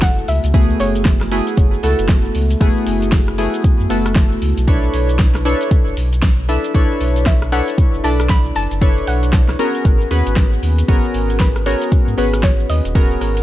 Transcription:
Already playing: sub bass F#1, synth keys A3 B3 E4 F#4 A4
0.02 synth pluck F#5, kick, snare, closed hi-hat, cabasa
0.18 cabasa
0.28 sub bass C#2, synth pluck E5, open hi-hat
0.44 sub bass C#2, closed hi-hat, cabasa
0.54 synth keys A3 B3 E4 F#4 G#4, kick, closed hi-hat, cabasa
0.70 cabasa
0.80 sub bass F#1, synth pluck C#5, open hi-hat
0.95 closed hi-hat, cabasa
1.05 kick, snare, closed hi-hat, cabasa
1.21 cross-stick, snare, cabasa
1.31 synth keys A3 B3 E4 F#4 G#4, open hi-hat
1.47 closed hi-hat, cabasa
1.57 sub bass F#1, kick, closed hi-hat, cabasa
1.73 cabasa
1.83 sub bass C#2, synth keys A3 B3 E4 F#4 A4, open hi-hat
1.99 sub bass F#1, closed hi-hat, cabasa
2.09 kick, snare, closed hi-hat, cabasa
2.25 cabasa
2.35 sub bass C#2, open hi-hat
2.50 closed hi-hat, cabasa
2.60 sub bass F#1, synth keys A3 B3 E4 F#4 G#4, kick, closed hi-hat, cabasa
2.77 cabasa
2.87 sub bass F#1, open hi-hat
3.02 closed hi-hat, cabasa
3.12 kick, snare, closed hi-hat, cabasa
3.28 cross-stick, cabasa
3.38 synth keys A3 B3 E4 F#4 G#4, open hi-hat
3.54 closed hi-hat, cabasa
3.64 kick, closed hi-hat, cabasa
3.80 sub bass F#2, cabasa
3.90 sub bass F#1, synth keys A3 B3 E4 F#4 A4, open hi-hat
4.06 cross-stick, closed hi-hat, cabasa
4.15 kick, snare, closed hi-hat, cabasa
4.32 cabasa
4.42 sub bass C#2, open hi-hat
4.57 sub bass B1, closed hi-hat, cabasa
4.67 synth keys D4 E4 A4 B4 C#5, kick, closed hi-hat, cabasa
4.84 cabasa
4.94 sub bass B1, open hi-hat
5.09 closed hi-hat, cabasa
5.19 kick, snare, closed hi-hat, cabasa
5.35 cross-stick, snare, cabasa
5.45 synth keys D4 E4 A4 B4 C#5, open hi-hat
5.61 closed hi-hat, cabasa
5.71 kick, closed hi-hat, cabasa
5.87 sub bass F#1, cabasa
5.97 sub bass B1, open hi-hat
6.13 closed hi-hat, cabasa
6.22 kick, snare, closed hi-hat, cabasa
6.39 cabasa
6.49 synth keys D4 E4 A4 B4 E5, open hi-hat
6.64 closed hi-hat, cabasa
6.74 sub bass B1, synth keys D4 E4 A4 B4 C#5, kick, closed hi-hat, cabasa
6.91 cabasa
7.00 sub bass B1, open hi-hat
7.16 closed hi-hat, cabasa
7.26 synth pluck E5, kick, snare, closed hi-hat, cabasa
7.42 cross-stick, cabasa
7.52 synth keys D4 E4 A4 B4 C#5, synth pluck F#5, open hi-hat
7.68 closed hi-hat, cabasa
7.78 kick, closed hi-hat, cabasa
7.94 sub bass F#1, cabasa
8.04 sub bass B1, synth keys D4 E4 A4 B4 D5, synth pluck A5, open hi-hat
8.20 cross-stick, closed hi-hat, cabasa
8.29 synth pluck B5, kick, snare, closed hi-hat, cabasa
8.46 cabasa
8.56 sub bass F#1, synth pluck A5, open hi-hat
8.71 sub bass F#1, closed hi-hat, cabasa
8.81 synth keys D4 E4 A4 B4 C#5, kick, closed hi-hat, cabasa
8.97 cabasa
9.07 sub bass B1, synth pluck F#5, open hi-hat
9.23 closed hi-hat, cabasa
9.33 kick, snare, closed hi-hat, cabasa
9.48 cross-stick, snare, cabasa
9.59 synth keys B3 C#4 F#4 G#4 A#4, open hi-hat
9.75 closed hi-hat, cabasa
9.85 sub bass G#1, kick, closed hi-hat, cabasa
10.01 cabasa
10.11 sub bass D#2, synth keys B3 C#4 F#4 G#4 B4, open hi-hat
10.27 sub bass G#1, closed hi-hat, cabasa
10.36 kick, snare, closed hi-hat, cabasa
10.53 cabasa
10.63 sub bass D#2, open hi-hat
10.78 closed hi-hat, cabasa
10.88 sub bass G#1, synth keys B3 C#4 F#4 G#4 A#4, kick, closed hi-hat, cabasa
11.05 cabasa
11.14 sub bass G#1, open hi-hat
11.30 closed hi-hat, cabasa
11.40 synth pluck B4, kick, snare, closed hi-hat, cabasa
11.56 cross-stick, cabasa
11.66 synth keys B3 C#4 F#4 G#4 A#4, synth pluck C#5, open hi-hat
11.82 closed hi-hat, cabasa
11.92 kick, closed hi-hat, cabasa
12.08 sub bass G#2, cabasa
12.17 sub bass G#1, synth keys B3 C#4 F#4 G#4 B4, open hi-hat
12.33 cross-stick, closed hi-hat, cabasa
12.43 synth pluck C#5, kick, snare, closed hi-hat, cabasa
12.60 cabasa
12.69 sub bass D#2, synth pluck D#5, open hi-hat
12.85 sub bass D#1, closed hi-hat, cabasa
12.95 synth keys B3 C#4 F#4 G#4 A#4, kick, closed hi-hat, cabasa
13.11 cabasa
13.21 sub bass G#1, cross-stick, open hi-hat
13.37 closed hi-hat, cabasa

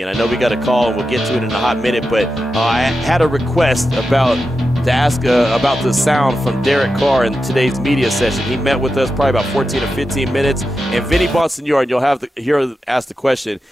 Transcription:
0.14 picked electric bass D2, overdriven electric guitar D3 A3 D4
0.31 picked electric bass D2, overdriven electric guitar D3 A3
0.49 picked electric bass D2, overdriven electric guitar D3 A3
0.65 overdriven electric guitar D3 A3, picked electric bass D3
0.82 picked electric bass D2, overdriven electric guitar D3 A3
0.99 picked electric bass D2, overdriven electric guitar D3 A3
1.16 picked electric bass A2, overdriven electric guitar D3 A3 D4
1.33 picked electric bass A2, overdriven electric guitar D3 A3
1.50 picked electric bass D2, overdriven electric guitar D3 A3 D4
1.68 picked electric bass D2, overdriven electric guitar D3 A3
1.85 picked electric bass D2, overdriven electric guitar D3 A3
2.02 picked electric bass D3, overdriven electric guitar D3 A3
2.19 picked electric bass D2, overdriven electric guitar D3 A3
2.37 picked electric bass D2, overdriven electric guitar D3 A3
2.54 picked electric bass A2, overdriven electric guitar D3 A3 D4
2.71 picked electric bass E1, overdriven electric guitar E2 B2 E3
2.88 picked electric bass E1, overdriven electric guitar E2 B2 E3
3.05 picked electric bass E1, overdriven electric guitar E2 B2
3.22 picked electric bass E1, overdriven electric guitar E2 B2
3.39 picked electric bass E2, overdriven electric guitar E2 B2
3.57 picked electric bass E1, overdriven electric guitar E2 B2
3.74 picked electric bass E1, overdriven electric guitar E2 B2
3.91 picked electric bass B1, overdriven electric guitar E2 B2 E3
4.08 picked electric bass B1, overdriven electric guitar E2 B2
4.25 picked electric bass E1, overdriven electric guitar E2 B2 E3
4.42 picked electric bass E1, overdriven electric guitar E2 B2
4.59 picked electric bass E1, overdriven electric guitar E2 B2
4.76 overdriven electric guitar E2 B2, picked electric bass E2
4.93 picked electric bass E1, overdriven electric guitar E2 B2
5.10 picked electric bass E1, overdriven electric guitar E2 B2
5.27 picked electric bass B1, overdriven electric guitar E2 B2 E3
5.44 picked electric bass C2, overdriven electric guitar C3 G3 C4
5.62 picked electric bass C2, overdriven electric guitar C3 G3 C4
5.79 picked electric bass C2, overdriven electric guitar C3 G3
5.97 picked electric bass C2, overdriven electric guitar C3 G3
6.14 overdriven electric guitar C3 G3, picked electric bass C3
6.30 picked electric bass C2, overdriven electric guitar C3 G3
6.47 picked electric bass C2, overdriven electric guitar C3 G3
6.64 picked electric bass G2, overdriven electric guitar C3 G3 C4
6.82 picked electric bass G2, overdriven electric guitar C3 G3
6.98 picked electric bass C2, overdriven electric guitar C3 G3 C4
7.16 picked electric bass C2, overdriven electric guitar C3 G3
7.33 picked electric bass C2, overdriven electric guitar C3 G3
7.50 overdriven electric guitar C3 G3, picked electric bass C3
7.68 picked electric bass C2, overdriven electric guitar C3 G3
7.85 picked electric bass C2, overdriven electric guitar C3 G3
8.02 picked electric bass G2, overdriven electric guitar C3 G3 C4
8.19 picked electric bass G1, overdriven electric guitar G2 D3 G3
8.36 picked electric bass G1, overdriven electric guitar G2 D3 G3
8.53 picked electric bass G1, overdriven electric guitar G2 D3
8.71 picked electric bass G1, overdriven electric guitar G2 D3
8.88 overdriven electric guitar G2 D3, picked electric bass G2
9.05 picked electric bass G1, overdriven electric guitar G2 D3
9.21 picked electric bass G1, overdriven electric guitar G2 D3
9.39 picked electric bass D2, overdriven electric guitar G2 D3 G3
9.57 picked electric bass D2, overdriven electric guitar G2 D3
9.74 picked electric bass G1, overdriven electric guitar G2 D3 G3
9.92 picked electric bass G1, overdriven electric guitar G2 D3
10.09 picked electric bass G1, overdriven electric guitar G2 D3
10.26 picked electric bass G2, overdriven electric guitar G2 D3
10.43 picked electric bass G1, overdriven electric guitar G2 D3
10.60 picked electric bass G1, overdriven electric guitar G2 D3
10.77 picked electric bass D2, overdriven electric guitar G2 D3 G3
10.95 picked electric bass D2, overdriven electric guitar G2 D3
11.12 picked electric bass D2, overdriven electric guitar D3 A3 D4, kick, open hi-hat
11.29 picked electric bass D2, overdriven electric guitar D3 A3, open hi-hat

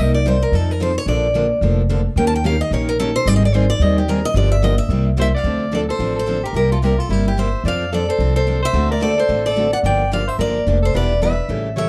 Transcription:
0.00 upright bass C2, steel-string acoustic guitar C3 G3 A#3 D#4 G4 D#5
0.14 steel-string acoustic guitar D5
0.25 steel-string acoustic guitar C3 G3 A#3 D#4 G4 C5
0.42 steel-string acoustic guitar A#4
0.52 upright bass F2, steel-string acoustic guitar F3 C4 D#4 A4
0.71 steel-string acoustic guitar A#4
0.80 steel-string acoustic guitar F3 C4 D#4 A4 C5
0.98 steel-string acoustic guitar C#5
1.06 upright bass A#1, steel-string acoustic guitar D3 F3 A#3 D4 A4 D5
1.35 steel-string acoustic guitar D3 F3 A#3 D4 A4
1.61 upright bass F1, steel-string acoustic guitar D3 F3 A#3 D4 A4
1.89 steel-string acoustic guitar D3 F3 A#3 D4 A4
2.16 upright bass D#2, steel-string acoustic guitar D#3 A#3 C#4 G4 A#4 G5
2.27 steel-string acoustic guitar A5
2.36 steel-string acoustic guitar G5
2.44 steel-string acoustic guitar D#3 A#3 C#4 G4 A#4 F5
2.61 steel-string acoustic guitar D#5
2.71 upright bass A#1, steel-string acoustic guitar D#3 A#3 C#4 G4 A#4 C#5
2.89 steel-string acoustic guitar A#4
3.00 steel-string acoustic guitar D#3 A#3 C#4 G4 A4 A#4
3.16 steel-string acoustic guitar C5
3.26 upright bass G#1, steel-string acoustic guitar D#3 G3 C4 D#4 G#4 D5
3.36 steel-string acoustic guitar D#5
3.45 steel-string acoustic guitar D5
3.54 steel-string acoustic guitar D#3 G3 C4 D#4 G#4 C5
3.70 steel-string acoustic guitar D5
3.79 upright bass D#2, steel-string acoustic guitar D#3 G3 C4 D#4 G#4 D#5
3.98 steel-string acoustic guitar G4
4.08 steel-string acoustic guitar D#3 G3 C4 D#4 G#4 A#4
4.25 steel-string acoustic guitar D#5
4.34 upright bass G1, steel-string acoustic guitar D3 F3 A#3 D4 G4 D5
4.52 steel-string acoustic guitar E5
4.63 steel-string acoustic guitar D3 F3 A#3 D4 G4 D#5
4.78 steel-string acoustic guitar E5
4.89 upright bass C2, steel-string acoustic guitar C3 G3 A#3 E4 G4
5.17 steel-string acoustic guitar C3 G3 A#3 E4 G4, soprano saxophone C5
5.21 steel-string acoustic guitar E5
5.34 soprano saxophone D5, steel-string acoustic guitar F5
5.44 upright bass D2, steel-string acoustic guitar D3 F3 C4 D4 A4
5.72 steel-string acoustic guitar D3 F3 C4 D4 A4 D5
5.76 soprano saxophone A4
5.89 soprano saxophone A4, steel-string acoustic guitar C5
5.99 upright bass A1, steel-string acoustic guitar D3 F3 C4 D4 A4
6.16 soprano saxophone A4, steel-string acoustic guitar C5
6.26 steel-string acoustic guitar D3 F3 C4 D4 A4
6.43 soprano saxophone G4, steel-string acoustic guitar A#4
6.53 upright bass C2, steel-string acoustic guitar C3 G3 A#3 E4 G4 A#4, soprano saxophone G4
6.72 soprano saxophone F4, steel-string acoustic guitar A4
6.82 steel-string acoustic guitar C3 G3 A#3 E4 G4 A#4, soprano saxophone G4
6.98 soprano saxophone F4, steel-string acoustic guitar A4
7.09 upright bass G1, steel-string acoustic guitar C3 G3 A#3 E4 G4, soprano saxophone E4
7.27 soprano saxophone E4, steel-string acoustic guitar G4
7.38 steel-string acoustic guitar C3 G3 A#3 E4 G4 E5, soprano saxophone C5
7.64 upright bass F2, steel-string acoustic guitar F3 C4 D4 A4, soprano saxophone D5
7.68 steel-string acoustic guitar F5
7.93 steel-string acoustic guitar F3 C4 D4 A4 D5, soprano saxophone A4
8.08 soprano saxophone A4, steel-string acoustic guitar C5
8.18 upright bass C2, steel-string acoustic guitar F3 C4 D4 A4
8.36 soprano saxophone A4, steel-string acoustic guitar C5
8.47 steel-string acoustic guitar F3 C4 D4 A4
8.63 soprano saxophone C5, steel-string acoustic guitar E5
8.73 upright bass D2, steel-string acoustic guitar D3 A3 C4 F#4 A4
8.91 soprano saxophone A#4, steel-string acoustic guitar D5
9.00 steel-string acoustic guitar D3 A3 C4 F#4 A4 D5, soprano saxophone A4
9.18 soprano saxophone A4, steel-string acoustic guitar C5
9.29 upright bass A1, steel-string acoustic guitar D3 A3 C4 F#4 A4
9.46 soprano saxophone A4, steel-string acoustic guitar D5
9.55 steel-string acoustic guitar D3 A3 C4 F#4 A4
9.72 soprano saxophone D5, steel-string acoustic guitar F#5
9.83 upright bass G1, steel-string acoustic guitar D3 F3 A#3 D4 G4 G5, soprano saxophone D5
10.12 steel-string acoustic guitar D3 F3 A#3 D4 G4 F5, soprano saxophone D5
10.27 soprano saxophone C5, steel-string acoustic guitar E5
10.39 upright bass G1, steel-string acoustic guitar D3 F3 A#3 D4 G4 D5, soprano saxophone A#4
10.66 upright bass F1, steel-string acoustic guitar D3 F3 A#3 D4 G4
10.83 soprano saxophone A4, steel-string acoustic guitar C5
10.94 upright bass E1, steel-string acoustic guitar E3 G3 B3 D4 E4 G4 B4 D5, soprano saxophone B4
11.22 steel-string acoustic guitar E3 G3 B3 D4 E4 G4 B4 E5, soprano saxophone B4
11.49 upright bass A1, steel-string acoustic guitar C#3 E3 G3 A3 C#4 E4 G4 A4
11.76 steel-string acoustic guitar C#3 E3 G3 A3 C#4 E4 G4 A4 E5, soprano saxophone C#5

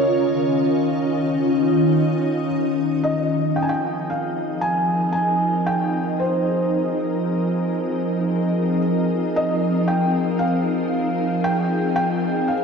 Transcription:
Already playing: ambient pad D#3 C#4 F4 A#4 D#5, felt piano C#5
0.34 ambient pad D#4
3.04 ambient pad F3, felt piano D#5
3.23 ambient pad C4
3.31 ambient pad A#4
3.56 felt piano G5
3.62 ambient pad G#4, felt piano G#5
3.69 felt piano G5
4.10 felt piano F5
4.61 felt piano G#5
5.13 felt piano G#5
5.66 felt piano G5
6.20 felt piano C5
9.36 felt piano D#5
9.88 felt piano G5
10.39 felt piano F5
11.44 felt piano G5
11.96 felt piano G5
12.48 felt piano F5

